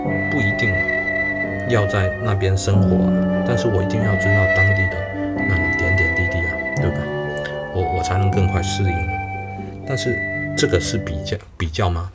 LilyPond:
<<
  \new Staff \with { instrumentName = "Flute" } { \time 6/8 \key g \major \tempo 4. = 44 e''4. ees''4 r8 | d''4. e''4 d''8 | e''4. d''4 fis''8 | g''4. e''4 d''8 | }
  \new Staff \with { instrumentName = "Grand piano" } { \time 6/8 \key g \major <g,, g,>16 d'16 g'16 fis'16 g'16 d'16 g,16 c'16 g'16 fis'16 g'16 c'16 | <fis,, fis,>16 d'16 a'16 g'16 a'16 d'16 g,16 d'16 b'16 a'16 b'16 d'16 | c,16 e'16 c''16 b'16 c''16 e'16 d,16 fis'16 a'16 g'16 a'16 fis'16 | <g,, g,>16 g'16 b'16 a'16 g'16 g16 g'16 g16 d16 g'16 b'16 g'16 | }
>>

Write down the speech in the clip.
不一定要在那边生活啊，但是我一定要知道当地的那种点点滴滴啊，对吧？我我才能更快适应。但是这个是比较比较吗？